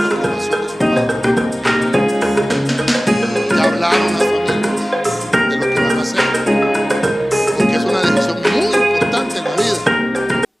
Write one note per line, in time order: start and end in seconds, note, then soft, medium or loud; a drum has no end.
0.00 0.79 D#3 medium
0.00 0.17 G#3 medium
0.00 0.79 G#3 medium
0.00 0.18 C4 medium
0.00 0.18 D#4 medium
0.00 0.18 F4 medium
0.00 0.79 F4 medium
0.10 0.21 G#1 medium
0.10 0.18 G#4 medium
0.10 cross-stick loud
0.10 shaker medium
0.24 0.46 F1 medium
0.24 0.66 G#4 medium
0.24 0.32 A#4 medium
0.24 kick medium
0.24 shaker medium
0.39 shaker soft
0.51 0.74 G#1 loud
0.51 0.60 A#4 medium
0.51 shaker medium
0.68 shaker medium
0.80 1.77 C2 loud
0.80 1.93 C3 medium
0.80 1.02 A#3 medium
0.80 1.93 A#3 medium
0.80 1.02 C4 medium
0.80 1.02 D#4 medium
0.80 3.05 D#4 medium
0.80 0.94 D#4 loud
0.80 1.03 G4 loud
0.80 kick loud
0.80 shaker medium
0.96 1.03 C5 medium
0.96 mid tom loud
0.96 shaker medium
1.09 1.17 A#4 medium
1.09 shaker soft
1.23 1.45 A#3 medium
1.23 1.45 C4 medium
1.23 1.45 D#4 medium
1.23 1.45 G4 medium
1.23 1.36 G4 medium
1.23 cross-stick loud
1.23 mid tom loud
1.23 shaker soft
1.37 1.45 A#4 medium
1.37 kick loud
1.37 shaker medium
1.52 shaker medium
1.65 1.87 A#3 medium
1.65 1.87 C4 medium
1.65 1.88 D#4 medium
1.65 1.74 G4 medium
1.65 1.88 G4 medium
1.65 1.79 A#4 medium
1.65 cross-stick loud
1.65 clap loud
1.65 mid tom medium
1.65 shaker medium
1.81 1.91 A#1 medium
1.81 shaker medium
1.93 2.06 C#2 loud
1.93 3.06 C#3 medium
1.93 3.06 F3 medium
1.93 2.20 G#3 loud
1.93 2.20 C#4 medium
1.93 2.20 D#4 medium
1.93 2.20 F4 loud
1.93 2.35 G#4 loud
1.93 2.02 C5 medium
1.93 kick loud
1.93 shaker medium
2.09 shaker medium
2.21 2.34 D#2 loud
2.21 2.44 G#3 medium
2.21 2.44 C#4 medium
2.21 2.44 D#4 medium
2.21 2.44 F4 medium
2.21 2.30 A#4 medium
2.21 cross-stick loud
2.21 open hi-hat medium
2.21 shaker medium
2.37 2.47 C#2 medium
2.37 2.44 G#4 medium
2.37 cross-stick loud
2.37 shaker medium
2.50 2.72 C#3 loud
2.50 2.58 A#4 medium
2.50 kick loud
2.50 snare medium
2.50 shaker medium
2.66 snare medium
2.66 shaker soft
2.78 2.91 C#2 loud
2.78 2.92 D#4 medium
2.78 2.87 A#4 medium
2.78 shaker medium
2.88 snare loud
2.94 3.01 C5 medium
2.94 shaker medium
3.07 3.41 A#1 loud
3.07 3.91 A#2 medium
3.07 3.29 G#3 medium
3.07 5.31 G#3 medium
3.07 3.29 A#3 medium
3.07 3.91 C#4 medium
3.07 3.29 C#4 medium
3.07 3.29 F4 loud
3.07 3.21 G#4 loud
3.07 kick loud
3.07 crash loud
3.07 shaker medium
3.23 3.29 A#4 medium
3.36 3.49 G#4 medium
3.36 3.43 C5 medium
3.36 shaker soft
3.50 3.83 A#1 loud
3.50 3.71 G#3 medium
3.50 3.71 A#3 medium
3.50 3.71 C#4 medium
3.50 3.71 F4 medium
3.50 3.62 F4 medium
3.50 kick medium
3.50 cross-stick loud
3.50 shaker medium
3.63 3.72 C#5 medium
3.63 shaker medium
3.92 4.14 F1 loud
3.92 5.32 D#3 medium
3.92 4.14 G#3 medium
3.92 4.14 C4 medium
3.92 4.14 D#4 medium
3.92 5.32 F4 medium
3.92 4.14 F4 medium
3.92 4.05 G#4 medium
3.92 cross-stick loud
3.92 clap loud
3.92 shaker medium
4.08 shaker medium
4.20 4.54 F1 loud
4.20 4.62 G#4 loud
4.20 4.28 C5 medium
4.20 shaker medium
4.48 4.70 G#3 medium
4.48 4.70 C4 medium
4.48 4.70 D#4 medium
4.48 4.71 F4 medium
4.48 4.57 A#4 medium
4.48 kick loud
4.48 cross-stick loud
4.48 shaker medium
4.63 4.74 G#1 medium
4.63 cross-stick loud
4.63 shaker medium
4.77 shaker medium
4.93 4.99 C5 medium
5.04 5.27 A#1 loud
5.04 5.13 G#4 medium
5.04 open hi-hat medium
5.04 shaker medium
5.21 shaker medium
5.33 6.02 C2 loud
5.33 6.45 C3 medium
5.33 5.55 A#3 medium
5.33 6.45 A#3 medium
5.33 5.55 C4 medium
5.33 7.57 D#4 medium
5.33 5.55 D#4 medium
5.33 5.55 G4 loud
5.33 5.41 A#4 loud
5.33 5.47 A#4 loud
5.33 kick loud
5.33 shaker medium
5.62 5.75 G4 medium
5.62 5.70 C5 medium
5.62 shaker soft
5.76 5.97 A#3 medium
5.76 5.98 C4 medium
5.76 5.98 D#4 medium
5.76 5.98 G4 medium
5.76 5.88 A#4 medium
5.76 kick medium
5.76 cross-stick loud
5.76 shaker medium
5.90 5.98 A#4 medium
5.90 shaker medium
6.18 6.40 C2 loud
6.18 6.40 A#3 medium
6.18 6.40 C4 medium
6.18 6.40 D#4 medium
6.18 6.40 G4 medium
6.18 6.32 A#4 medium
6.18 6.26 C5 medium
6.18 cross-stick loud
6.18 clap loud
6.18 shaker medium
6.34 6.40 A#4 medium
6.34 shaker medium
6.46 6.68 C#2 loud
6.46 7.58 C#3 medium
6.46 7.58 F3 medium
6.46 6.73 G#3 loud
6.46 6.73 C#4 medium
6.46 6.73 D#4 medium
6.46 6.73 F4 loud
6.46 6.88 G#4 loud
6.46 shaker medium
6.62 6.69 G#4 medium
6.74 7.09 G#1 loud
6.74 6.97 G#3 medium
6.74 6.97 C#4 medium
6.74 6.97 D#4 medium
6.74 6.97 F4 medium
6.74 cross-stick medium
6.74 shaker medium
6.90 6.99 C5 medium
6.90 cross-stick loud
6.90 shaker medium
7.03 7.11 A#4 medium
7.03 kick loud
7.03 shaker medium
7.19 7.41 C2 medium
7.31 7.40 G#4 medium
7.31 7.45 G#4 medium
7.31 open hi-hat medium
7.31 shaker medium
7.47 7.57 G#1 medium
7.47 7.54 G#4 medium
7.47 shaker medium
7.60 7.94 A#1 loud
7.60 8.44 A#2 medium
7.60 7.82 G#3 medium
7.60 8.43 G#3 medium
7.60 7.82 A#3 medium
7.60 7.82 C#4 medium
7.60 8.44 C#4 medium
7.60 7.82 F4 loud
7.60 7.73 G#4 loud
7.60 kick loud
7.60 shaker medium
7.75 7.82 A#4 medium
7.88 8.02 G#4 medium
7.88 7.96 C5 medium
7.88 shaker soft
8.03 8.36 A#1 loud
8.03 8.24 G#3 medium
8.03 8.24 A#3 medium
8.03 8.24 C#4 medium
8.03 8.24 F4 medium
8.03 8.15 F4 medium
8.03 kick medium
8.03 cross-stick loud
8.03 shaker medium
8.16 8.25 C#5 medium
8.16 shaker medium
8.44 8.67 F1 loud
8.44 9.85 D#3 medium
8.44 9.85 G#3 medium
8.44 8.67 G#3 medium
8.44 8.67 C4 medium
8.44 8.67 D#4 medium
8.44 9.85 F4 medium
8.44 8.67 F4 medium
8.44 8.58 G#4 loud
8.44 cross-stick loud
8.44 clap loud
8.44 shaker medium
8.61 shaker medium
8.73 9.07 F1 loud
8.73 9.15 G#4 loud
8.73 8.81 C5 medium
8.73 shaker medium
9.01 9.23 G#3 medium
9.01 9.23 C4 medium
9.01 9.23 D#4 medium
9.01 9.23 F4 medium
9.01 9.09 A#4 medium
9.01 kick loud
9.01 cross-stick medium
9.01 shaker medium
9.17 9.27 G#1 medium
9.17 cross-stick loud
9.17 shaker medium
9.30 shaker medium
9.46 9.52 C5 medium
9.58 9.80 A#1 loud
9.58 9.66 G#4 medium
9.58 open hi-hat medium
9.58 shaker medium
9.74 shaker medium
9.86 10.45 C2 loud
9.86 10.45 C3 medium
9.86 10.08 A#3 medium
9.86 10.45 A#3 medium
9.86 10.08 C4 medium
9.86 10.08 D#4 medium
9.86 10.45 D#4 medium
9.86 10.08 G4 loud
9.86 9.94 A#4 loud
9.86 10.00 A#4 loud
9.86 kick loud
9.86 shaker medium
10.15 10.28 G4 medium
10.15 10.23 C5 medium
10.15 shaker soft
10.29 10.45 A#3 medium
10.29 10.45 C4 medium
10.29 10.45 D#4 medium
10.29 10.45 G4 medium
10.29 10.41 A#4 medium
10.29 kick medium
10.29 cross-stick loud
10.29 shaker medium